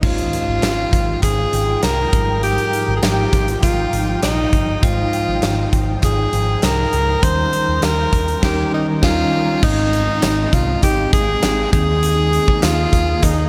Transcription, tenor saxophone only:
0, 0, Header, 1, 2, 480
1, 0, Start_track
1, 0, Key_signature, -4, "major"
1, 0, Tempo, 600000
1, 24, Time_signature, 4, 2, 24, 8
1, 10788, End_track
2, 0, Start_track
2, 0, Title_t, "Tenor saxophone"
2, 0, Program_c, 0, 66
2, 26, Note_on_c, 0, 65, 97
2, 980, Note_off_c, 0, 65, 0
2, 985, Note_on_c, 0, 68, 96
2, 1432, Note_off_c, 0, 68, 0
2, 1466, Note_on_c, 0, 70, 111
2, 1913, Note_off_c, 0, 70, 0
2, 1945, Note_on_c, 0, 67, 110
2, 2339, Note_off_c, 0, 67, 0
2, 2373, Note_on_c, 0, 68, 69
2, 2423, Note_on_c, 0, 67, 100
2, 2435, Note_off_c, 0, 68, 0
2, 2900, Note_off_c, 0, 67, 0
2, 2905, Note_on_c, 0, 65, 88
2, 3352, Note_off_c, 0, 65, 0
2, 3387, Note_on_c, 0, 63, 91
2, 3868, Note_on_c, 0, 65, 95
2, 3880, Note_off_c, 0, 63, 0
2, 4610, Note_off_c, 0, 65, 0
2, 4834, Note_on_c, 0, 68, 89
2, 5307, Note_on_c, 0, 70, 104
2, 5319, Note_off_c, 0, 68, 0
2, 5788, Note_on_c, 0, 72, 118
2, 5800, Note_off_c, 0, 70, 0
2, 6262, Note_off_c, 0, 72, 0
2, 6267, Note_on_c, 0, 70, 100
2, 6714, Note_off_c, 0, 70, 0
2, 6749, Note_on_c, 0, 67, 86
2, 6970, Note_off_c, 0, 67, 0
2, 6990, Note_on_c, 0, 63, 80
2, 7097, Note_off_c, 0, 63, 0
2, 7229, Note_on_c, 0, 65, 106
2, 7674, Note_off_c, 0, 65, 0
2, 7707, Note_on_c, 0, 63, 108
2, 8427, Note_on_c, 0, 65, 92
2, 8439, Note_off_c, 0, 63, 0
2, 8662, Note_off_c, 0, 65, 0
2, 8667, Note_on_c, 0, 67, 99
2, 8889, Note_off_c, 0, 67, 0
2, 8904, Note_on_c, 0, 68, 108
2, 9352, Note_off_c, 0, 68, 0
2, 9381, Note_on_c, 0, 68, 110
2, 10105, Note_on_c, 0, 65, 103
2, 10117, Note_off_c, 0, 68, 0
2, 10584, Note_on_c, 0, 63, 89
2, 10596, Note_off_c, 0, 65, 0
2, 10788, Note_off_c, 0, 63, 0
2, 10788, End_track
0, 0, End_of_file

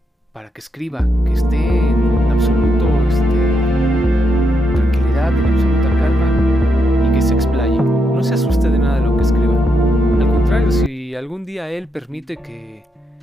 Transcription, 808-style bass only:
0, 0, Header, 1, 2, 480
1, 0, Start_track
1, 0, Tempo, 468750
1, 1020, Time_signature, 4, 2, 24, 8
1, 11121, End_track
2, 0, Start_track
2, 0, Title_t, "808-style bass"
2, 0, Program_c, 0, 38
2, 1020, Note_on_c, 0, 34, 108
2, 1711, Note_off_c, 0, 34, 0
2, 1740, Note_on_c, 0, 34, 107
2, 2200, Note_off_c, 0, 34, 0
2, 2220, Note_on_c, 0, 34, 103
2, 2681, Note_off_c, 0, 34, 0
2, 2700, Note_on_c, 0, 34, 104
2, 2930, Note_off_c, 0, 34, 0
2, 2940, Note_on_c, 0, 34, 113
2, 4099, Note_off_c, 0, 34, 0
2, 4139, Note_on_c, 0, 34, 103
2, 4831, Note_off_c, 0, 34, 0
2, 4860, Note_on_c, 0, 36, 109
2, 5551, Note_off_c, 0, 36, 0
2, 5580, Note_on_c, 0, 36, 107
2, 6040, Note_off_c, 0, 36, 0
2, 6059, Note_on_c, 0, 36, 101
2, 6420, Note_on_c, 0, 34, 99
2, 6435, Note_off_c, 0, 36, 0
2, 6534, Note_off_c, 0, 34, 0
2, 6540, Note_on_c, 0, 36, 108
2, 6770, Note_off_c, 0, 36, 0
2, 6780, Note_on_c, 0, 36, 112
2, 7939, Note_off_c, 0, 36, 0
2, 7980, Note_on_c, 0, 48, 99
2, 8671, Note_off_c, 0, 48, 0
2, 8700, Note_on_c, 0, 34, 109
2, 9391, Note_off_c, 0, 34, 0
2, 9420, Note_on_c, 0, 34, 107
2, 9880, Note_off_c, 0, 34, 0
2, 9900, Note_on_c, 0, 34, 99
2, 10361, Note_off_c, 0, 34, 0
2, 10380, Note_on_c, 0, 34, 103
2, 10610, Note_off_c, 0, 34, 0
2, 10620, Note_on_c, 0, 34, 111
2, 11121, Note_off_c, 0, 34, 0
2, 11121, End_track
0, 0, End_of_file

